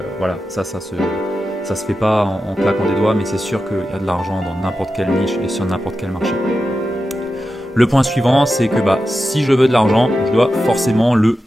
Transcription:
grand piano
Already playing: G3 A#3 C4 F4 A4
0.98 G3 B3 D4 F4
1.03 A4
2.57 G3 B3 D4 F4
2.62 B4
2.80 G3 B3 D4 F4
2.85 A4
4.19 A5
4.42 F5
4.64 E5
5.07 G3 A#3 C4 F4
5.12 A#4
6.21 G3 A#3 C4 F4
6.25 C5
6.43 G3 A#3 C4 F4
6.48 A#4
8.05 C5 F5
8.28 A4 D5
8.50 G4 C5
8.71 G3 A3 C4 E4
8.76 A4
9.84 G3 A3 C4 E4
9.89 A4
10.07 G3 A3 C4 E4
10.12 G4
10.53 F3 A3 C4 E4
10.58 F#4
10.64 G4

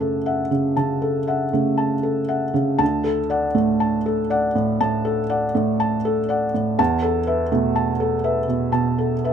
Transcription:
felt piano
Already playing: F#2 C#3 A3 E5 F#5 A5
0.00 A4
0.26 E5 F#5
0.51 C#3
0.77 C#3 A5
1.02 A4
1.27 E5 F#5
1.53 C#3 A3
1.78 A5
2.03 A4
2.28 E5 F#5
2.54 C#3
2.78 D2 A5
3.04 A4
3.30 D5 F#5
3.55 A2 A3
3.80 A5
4.06 A4
4.30 D5 F#5
4.55 A2
4.81 A2 A5
5.05 A4
5.30 D5 F#5
5.55 A2 A3
5.80 A5
6.05 A4
6.29 D5 F#5
6.54 A2
6.79 E2 A5
7.03 A4
7.27 B4 E5
7.52 B2 A3
7.76 A5
8.00 A4
8.24 B4 E5
8.48 B2
8.72 B2 A5
8.98 A4
9.24 B4 E5

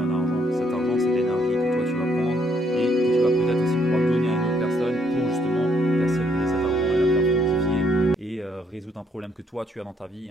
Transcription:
ambient pad
Already playing: E3 B3 C#4 F#4 B4 C#5
5.90 C#2
6.72 A3
8.05 C#5

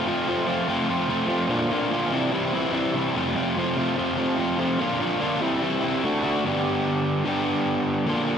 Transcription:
overdriven electric guitar
0.07 F3 A3 C4 F4
0.28 F3 A3 C4 F4
0.47 F3 A3 C4 F4
0.68 F3 A3 C4 F4
0.88 F3 A3 C4 F4
1.09 F3 A3 C4 F4
1.27 F3 A3 C4 F4
1.49 A#2 D3 A#3 D4 F4
1.71 A#2 D3 A#3 D4 F4
1.91 A#2 D3 A#3 D4 F4
2.12 C3 E3 G3 C4 E4
2.32 C3 E3 G3 C4 E4
2.53 C3 E3 G3 C4 E4
2.73 C3 E3 G3 C4 E4
2.95 C3 E3 G3 C4 E4
3.15 F2 C3 F3 A3 C4 F4
3.35 F2 C3 F3 A3 C4 F4
3.56 F2 C3 F3 A3 C4 F4
3.76 F2 C3 F3 A3 C4 F4
3.97 F2 C3 F3 A3 C4 F4
4.17 F2 C3 F3 A3 C4 F4
4.37 F2 C3 F3 A3 C4 F4
4.57 F2 C3 F3 A3 C4 F4
4.79 A#2 D3 A#3 D4 F4
5.00 A#2 D3 A#3 D4 F4
5.20 A#2 D3 A#3 D4 F4
5.41 C3 E3 G3 C4 E4
5.62 C3 E3 G3 C4 E4
5.82 C3 E3 G3 C4 E4
6.04 D3 A3 D4 F#4
6.23 D3 A3 D4 F#4
6.44 G2 D3 G3 B3 D4 G4
7.24 G2 D3 G3 B3 D4 G4
8.07 A#2 D3 A#3 D4 F4

